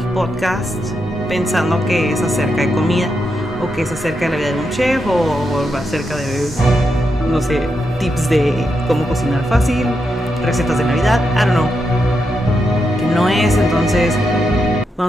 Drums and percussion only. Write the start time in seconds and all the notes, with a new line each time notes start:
0.55 taiko
6.58 taiko
7.63 taiko
8.07 taiko
8.66 taiko
9.11 taiko
9.54 taiko
10.58 taiko
11.02 taiko
11.60 taiko
12.04 taiko
12.47 taiko
13.49 taiko
13.93 taiko
14.51 taiko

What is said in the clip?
podcast pensando que es acerca de comida o que es acerca de la vida de un chef o, acerca de, no sé, tips de cómo cocinar fácil, recetas de Navidad, I don't know. Que no es, entonces, cuando